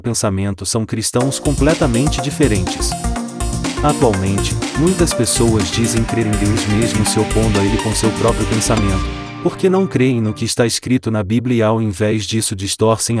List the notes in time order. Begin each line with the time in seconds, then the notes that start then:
1.20 C3 F3 A#3 D4 F4 C5 D5, kick, closed hi-hat, riser, shaker
1.33 closed hi-hat, shaker
1.45 A#1 F4, open hi-hat
1.57 A#1, closed hi-hat, high conga, low conga, shaker
1.69 C4, kick, snare, closed hi-hat, shaker
1.82 A#1 F4, closed hi-hat, shaker
1.94 A#3 D4 F4 C5, open hi-hat
2.06 A#1 A#3, closed hi-hat, shaker
2.18 C5 F5, kick, closed hi-hat, shaker
2.31 closed hi-hat, high conga, shaker
2.43 A#1 F4, open hi-hat
2.55 A#1, closed hi-hat, shaker
2.67 C4 G5, kick, snare, closed hi-hat, shaker
2.80 A#1 F4, closed hi-hat, shaker
2.91 F5, open hi-hat, high conga
3.04 A#1 A#3, closed hi-hat, shaker
3.16 A#3 D4 F4 C5, kick, closed hi-hat, shaker
3.28 closed hi-hat, shaker
3.40 A#1 F4, open hi-hat
3.53 A#1, closed hi-hat, high conga, low conga, shaker
3.64 C4, kick, snare, closed hi-hat, shaker
3.77 A#1 F4, closed hi-hat, shaker
3.89 A#3 D4 F4 A#4, snare, open hi-hat
4.01 A#1 A#3, kick, closed hi-hat, shaker
4.13 C5, kick, closed hi-hat, shaker
4.26 closed hi-hat, high conga, shaker
4.38 A#1 F4, open hi-hat
4.50 A#1, closed hi-hat, shaker
4.62 C4, kick, snare, closed hi-hat, shaker
4.75 A#1 F4, closed hi-hat, shaker
4.87 open hi-hat, high conga
4.99 A#1 A#3, closed hi-hat, shaker
5.10 A#2 D3 G3 A#3 D4 G4 D5, kick, closed hi-hat, shaker
5.23 closed hi-hat, shaker
5.35 G1 G4, open hi-hat
5.48 G1, closed hi-hat, high conga, low conga, shaker
5.60 A#3, kick, snare, closed hi-hat, shaker
5.72 G1 G4, closed hi-hat, shaker
5.84 A#3 D4 G4 D5, open hi-hat
5.96 G1 G3, closed hi-hat, shaker
6.09 G3 A#3 D4 G4 D5 F5, kick, closed hi-hat, shaker
6.21 closed hi-hat, high conga, shaker
6.33 G1 G4, open hi-hat
6.45 G1, closed hi-hat, shaker
6.57 A#3, kick, snare, closed hi-hat, shaker
6.70 G1 G4, closed hi-hat, shaker
6.81 A#3 D4 G4 D5, open hi-hat, high conga
6.94 G1 G3, closed hi-hat, shaker
7.06 G3 A#3 D4 G4 D5 G5, kick, closed hi-hat, shaker
7.19 closed hi-hat, shaker
7.31 G1 G4, open hi-hat
7.42 G1, closed hi-hat, high conga, low conga, shaker
7.55 G3 A#3 D4 G4 D5 A5, kick, snare, closed hi-hat, shaker
7.67 G1, closed hi-hat, shaker
7.79 G4 A#5, snare, open hi-hat
7.92 G1, kick, closed hi-hat, shaker
8.04 G3 A#3 D4 G4 D5, kick, closed hi-hat, shaker
8.16 closed hi-hat, high conga, shaker
8.28 G1 G3 A#3 D4 G4 D5, open hi-hat
8.41 G1, closed hi-hat, shaker
8.52 G3 A#3 D4 G4 D5, kick, snare, closed hi-hat, shaker
8.65 G1, closed hi-hat, shaker
8.77 A#1 A#3 D4 F4 C5 D6, kick, high conga
8.89 shaker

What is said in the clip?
pensamento são cristãos completamente diferentes. Atualmente, muitas pessoas dizem crer em Deus mesmo se opondo a Ele com seu próprio pensamento, porque não creem no que está escrito na Bíblia e ao invés disso distorcem